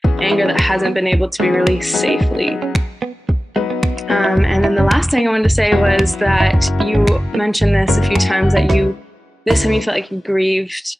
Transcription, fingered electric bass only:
\new Staff \with { instrumentName = "Fingered electric bass" } { \clef bass \time 4/4 \key cis \dorian \tempo 4 = 111 r1 | r1 | e,,8. fis,,16 e,,8 r8 fis,,8 e,,8 e,16 r16 e,,16 g,,16 | fis,,8. gis,,16 fis,,8 r8 gis,,8 fis,,8 fis,16 r16 fis,,16 d,16 |
r4. cis,8 r2 | }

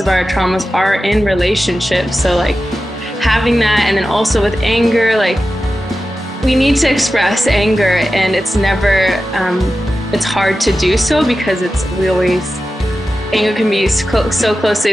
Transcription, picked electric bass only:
\new Staff \with { instrumentName = "Picked electric bass" } { \clef bass \time 4/4 \key d \lydian \tempo 4 = 113 fis,2 cis,8 a,,8 b,,8 cis,8 | d,2 d,8 d,4. | fis,2 fis,8 fis,4. | a,,2 a,,8 a,,4. |
a,,2 a,,8 a,,4. | d,2 d,8 d,4. | fis,2 fis,8 fis,4. | }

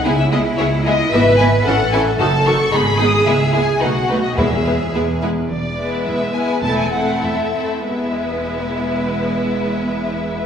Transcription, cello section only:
\new Staff \with { instrumentName = "Cello section" } { \time 2/4 \key e \major \tempo 4 = 107 e'2 | b'4 a'4 | a'4 gis'4~ | gis'4 fis'4 |
gis'4. r8 | e,4 e,4 | e,4 e,4 | e,2~ |
e,2 | }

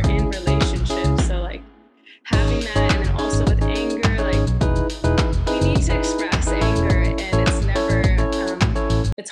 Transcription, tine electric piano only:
\new Staff \with { instrumentName = "Tine electric piano" } { \time 4/4 \key gis \phrygian \tempo 4 = 105 <cis' e' gis'>8 r16 <cis' e' gis'>8 r16 <cis' e' gis'>8 r2 | <cis' dis' gis' cis''>8 r16 <cis' dis' gis' cis''>8 r16 <cis' dis' gis' cis''>8 r16 <cis' dis' gis' cis''>8 r8 <cis' dis' gis' cis''>8 r16 | <dis' e' gis' b'>8 r16 <dis' e' gis' b'>8 r16 <dis' e' gis' b'>8 r16 <dis' e' gis' b'>8 r8 <dis' e' gis' b'>16 <cis' e' a' cis''>8~ | <cis' e' a' cis''>8 r16 <cis' e' a' cis''>8 r16 <cis' e' a' cis''>8 r16 <cis' e' a' cis''>8 r8 <cis' e' a' cis''>8 r16 | }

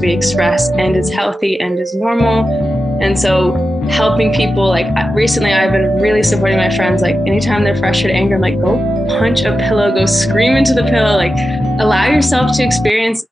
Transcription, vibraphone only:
\new Staff \with { instrumentName = "Vibraphone" } { \time 4/4 \key d \mixolydian \tempo 4 = 112 b'8 d''4 a'4. c''4 | e''8 d''4 r8 c''8 c''8 d''4 | fis''8 e''4 r16. e''32 d''8 d''8 c''4 | e''8 d''4 r8 c''8 c''8 c''4 |
e''8 d''16 c''8. e''4 d''8 e''4 | d''8 fis''4 fis''4 r8 fis''4 | }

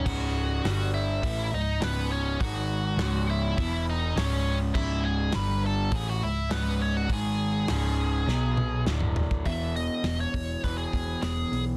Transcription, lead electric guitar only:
\new Staff \with { instrumentName = "Lead electric guitar" } { \time 4/4 \key cis \minor \tempo 4 = 102 <fis' fis''>4. <e' e''>4 <dis' dis''>8 <b b'>8 <cis' cis''>8 | <fis' fis''>4. <e' e''>4 <dis' dis''>8 <cis' cis''>8. r16 | <e' e''>8 <gis' gis''>8 <b' b''>8 <a' a''>8 <gis' gis''>16 <fis' fis''>16 <e' e''>8 <b b'>8 <cis' cis''>16 <fis' fis''>16 | <gis' gis''>2. r4 |
e''8 dis''8. cis''8. b'16 gis'8. gis'8. r16 | }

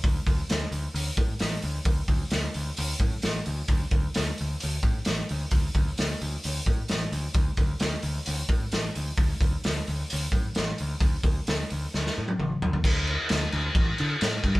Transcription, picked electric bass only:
\new Staff \with { instrumentName = "Picked electric bass" } { \clef bass \time 4/4 \key c \lydian \tempo 4 = 131 d,8 d,8 d,8 d,8 d,8 a,8 a,,8 d,8 | d,8 d,8 d,8 d,8 d,8 a,8 a,,8 d,8 | d,8 d,8 d,8 d,8 d,8 a,8 a,,8 d,8 | d,8 d,8 d,8 d,8 d,8 a,8 a,,8 d,8 |
d,8 d,8 d,8 d,8 d,8 a,8 a,,8 d,8 | d,8 d,8 d,8 d,8 d,8 a,8 a,,8 d,8 | d,8 d,8 d,8 d,8 d,8 a,8 a,,8 d,8 | d,4 d,8 d,8 a,,8 d8 a,8 g,8 | }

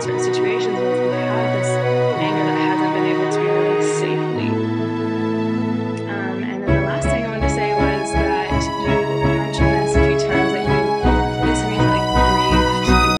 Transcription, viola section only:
\new Staff \with { instrumentName = "Viola section" } { \time 6/8 \key cis \dorian \tempo 4. = 55 << { fis'2.~ | fis'2. | a'2~ a'8 r8 | e'8 e'8 e'8 e'8 e'8 e'8 |
e'8 e'8 e'8 e'8 e'8 e'8 | dis'8 dis'8 dis'8 dis'8 dis'8 dis'8 | } \\ { dis'2. | dis'2. | b2~ b8 r8 | cis'8 cis'8 cis'8 cis'8 cis'8 cis'8 |
cis'8 cis'8 cis'8 cis'8 cis'8 cis'8 | dis'8 dis'8 dis'8 dis'8 dis'8 dis'8 | } >> }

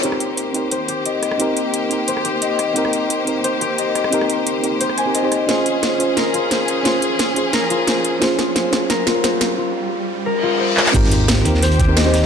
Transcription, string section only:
\new Staff \with { instrumentName = "String section" } { \time 4/4 \key aes \major \tempo 4 = 176 <bes g' c''>1~ | <bes g' c''>1~ | <bes g' c''>1~ | <bes g' c''>1 |
<des' aes'>1~ | <des' aes'>1~ | <des' aes'>1 | r1 |
<bes g' c''>1 | }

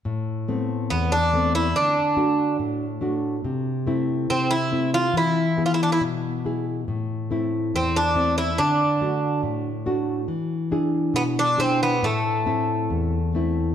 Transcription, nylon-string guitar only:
\new Staff \with { instrumentName = "Nylon-string guitar" } { \time 2/4 \key a \minor \tempo 4 = 70 a,8 <a b c'>8 e,8 <a b c'>8 | d8 <a d' fis'>8 a,8 <a d' fis'>8 | c8 <a c' e'>8 c8 <a c' e'>8 | e8 <b e' gis'>8 b,8 <b e' gis'>8 |
a,8 <a c' e'>8 e,8 <a c' e'>8 | d8 <a d' fis'>8 a,8 <a d' fis'>8 | e8 <d' e' gis'>8 b,8 <d' e' gis'>8 | a,8 <a c' e'>8 e,8 <a c' e'>8 | }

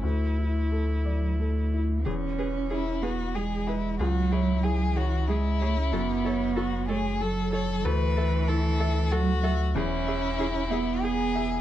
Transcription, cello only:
\new Staff \with { instrumentName = "Cello" } { \time 3/4 \key e \mixolydian \tempo 4 = 93 a4. fis8 a4 | cis'4. b8 gis4 | fis4. e8 gis8 a16 cis'16 | b4. a8 fis4 |
e2 fis8 r8 | cis'4. b4. | }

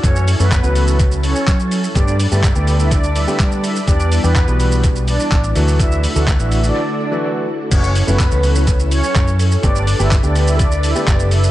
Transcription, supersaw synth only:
\new Staff \with { instrumentName = "Supersaw synth" } { \time 4/4 \key fis \phrygian \tempo 4 = 125 <cis' cis''>8 r16 <b b'>8. r4 <cis' cis''>8. r8. | <d' d''>8 r16 <e' e''>16 r16 <d' d''>16 r16 <e' e''>16 <d' d''>8 <e' e''>16 r16 <d' d''>16 r16 <e' e''>16 r16 | <d' d''>8 r16 <b b'>8. r4 <d' d''>8. r8. | <e' e''>8 r16 <fis' fis''>16 r16 <e' e''>16 r16 <d' d''>8 r16 <d' d''>16 r4 r16 |
<cis' cis''>8 r16 <b b'>8. r4 <cis' cis''>8. r8. | <d' d''>8 r16 <e' e''>16 r16 <d' d''>16 r16 <e' e''>16 <d' d''>8 <e' e''>16 r16 <d' d''>16 r16 <e' e''>16 r16 | }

